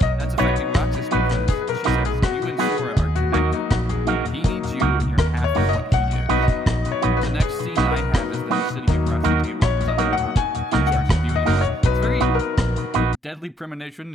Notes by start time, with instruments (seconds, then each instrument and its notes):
0.00 fingered electric bass B1, grand piano D#5, kick, closed hi-hat
0.20 tonewheel organ B2, closed hi-hat
0.38 fingered electric bass B1, grand piano F#3 B3 D#4 C#5, tonewheel organ F#3 B3 D#4, clean electric guitar D#4 F#4 B4, closed hi-hat
0.56 closed hi-hat
0.74 fingered electric bass A#1, kick, cross-stick, closed hi-hat
0.93 tonewheel organ B2, closed hi-hat
1.11 fingered electric bass A#1, tonewheel organ F#3 B3 D#4, clean electric guitar D#4 F#4 B4, grand piano B4, closed hi-hat
1.29 tonewheel organ B2, cross-stick, closed hi-hat
1.48 grand piano G#4, kick, closed hi-hat
1.61 grand piano B4
1.67 tonewheel organ B2, grand piano A#4, closed hi-hat
1.84 fingered electric bass B1, tonewheel organ F#3 B3 D#4, clean electric guitar D#4 F#4 B4, cross-stick, closed hi-hat
2.05 tonewheel organ B2, grand piano G#4, closed hi-hat
2.23 grand piano F#4, kick, cross-stick, closed hi-hat
2.42 tonewheel organ B2, closed hi-hat
2.58 tonewheel organ F#3 B3 D#4, clean electric guitar D#4 F#4 B4, grand piano G#4, open hi-hat
2.78 tonewheel organ B2, closed hi-hat
2.97 fingered electric bass D#2, kick, closed hi-hat
3.15 tonewheel organ D#2 A#2, grand piano F#4, closed hi-hat
3.32 fingered electric bass D#2, tonewheel organ F#3 A#3 D#4, grand piano F#3 A#3 D#4, clean electric guitar D#4 F#4 A#4, closed hi-hat
3.52 grand piano D#4, closed hi-hat
3.70 fingered electric bass A#1, grand piano F#4, kick, cross-stick, closed hi-hat
3.89 tonewheel organ D#2 A#2, grand piano G#4, closed hi-hat
4.05 tonewheel organ F#3 A#3 D#4, clean electric guitar D#4 F#4 A#4, closed hi-hat
4.25 tonewheel organ D#2 A#2, closed hi-hat
4.44 grand piano F#3 A#3 D#4, kick, closed hi-hat
4.63 tonewheel organ D#2 A#2, closed hi-hat
4.80 fingered electric bass C#2, tonewheel organ F#3 A#3 D#4, clean electric guitar D#4 F#4 A#4, closed hi-hat
5.00 tonewheel organ D#2 A#2, closed hi-hat
5.18 fingered electric bass D#2, grand piano A#4, kick, cross-stick, closed hi-hat
5.37 tonewheel organ D#2 A#2, closed hi-hat
5.44 grand piano C#5
5.55 fingered electric bass F#1, tonewheel organ F#3 A#3 D#4, clean electric guitar D#4 F#4 A#4, open hi-hat
5.69 grand piano D#5
5.73 tonewheel organ D#2 A#2, closed hi-hat
5.92 fingered electric bass B1, grand piano F#5, kick, closed hi-hat
6.11 tonewheel organ B2, closed hi-hat
6.29 fingered electric bass B1, grand piano F#3 B3 D#4, tonewheel organ F#3 B3 D#4, clean electric guitar D#4 F#4 B4, closed hi-hat
6.42 grand piano D#5
6.48 kick, closed hi-hat
6.66 fingered electric bass A#1, kick, cross-stick, closed hi-hat
6.85 tonewheel organ B2, closed hi-hat
6.92 grand piano C#5
7.02 fingered electric bass A#1, tonewheel organ F#3 B3 D#4, clean electric guitar D#4 F#4 B4, closed hi-hat
7.17 grand piano B4
7.22 tonewheel organ B2, cross-stick, closed hi-hat
7.40 grand piano G#4, kick, closed hi-hat
7.59 tonewheel organ B2, closed hi-hat
7.76 fingered electric bass B1, tonewheel organ F#3 B3 D#4, clean electric guitar D#4 F#4 B4, cross-stick, closed hi-hat
7.91 grand piano A#4
7.96 tonewheel organ B2, closed hi-hat
8.14 grand piano F#3 B3 D#4, kick, cross-stick, closed hi-hat
8.34 tonewheel organ B2, closed hi-hat
8.50 tonewheel organ F#3 B3 D#4, clean electric guitar D#4 F#4 B4, open hi-hat
8.69 tonewheel organ B2, closed hi-hat
8.87 fingered electric bass D#2, grand piano F#3 A#3 D#4, kick, closed hi-hat
9.06 tonewheel organ D#2 A#2, closed hi-hat
9.23 fingered electric bass D#2, tonewheel organ F#3 A#3 D#4, clean electric guitar D#4 F#4 A#4, closed hi-hat
9.44 closed hi-hat
9.61 fingered electric bass A#1, grand piano C#5, kick, cross-stick, closed hi-hat
9.81 tonewheel organ D#2 A#2, closed hi-hat
9.88 grand piano D#5
9.97 tonewheel organ F#3 A#3 D#4, grand piano F#3 A#3 D#4, clean electric guitar D#4 F#4 A#4, closed hi-hat
10.13 grand piano F#5
10.18 tonewheel organ D#2 A#2, closed hi-hat
10.36 grand piano G#5, kick, closed hi-hat
10.54 tonewheel organ D#2 A#2, closed hi-hat
10.71 fingered electric bass C#2, tonewheel organ F#3 A#3 D#4, clean electric guitar D#4 F#4 A#4, cross-stick, closed hi-hat
10.87 grand piano F#5
10.92 tonewheel organ D#2 A#2, closed hi-hat
11.09 fingered electric bass D#2, kick, cross-stick, closed hi-hat
11.29 tonewheel organ D#2 A#2, closed hi-hat
11.36 grand piano D#5
11.45 fingered electric bass F#1, tonewheel organ F#3 A#3 D#4, clean electric guitar D#4 F#4 A#4, open hi-hat
11.61 grand piano C#5, closed hi-hat
11.67 tonewheel organ D#2 A#2
11.83 fingered electric bass B1, grand piano F#3 B3 D#4 B4, kick, closed hi-hat
12.03 tonewheel organ B2, closed hi-hat
12.20 fingered electric bass B1, tonewheel organ F#3 B3 D#4, clean electric guitar D#4 F#4 B4, closed hi-hat
12.35 grand piano A#4
12.39 closed hi-hat
12.57 fingered electric bass A#1, kick, cross-stick, closed hi-hat
12.76 tonewheel organ B2, closed hi-hat
12.94 fingered electric bass A#1, tonewheel organ F#3 B3 D#4, clean electric guitar D#4 F#4 B4, closed hi-hat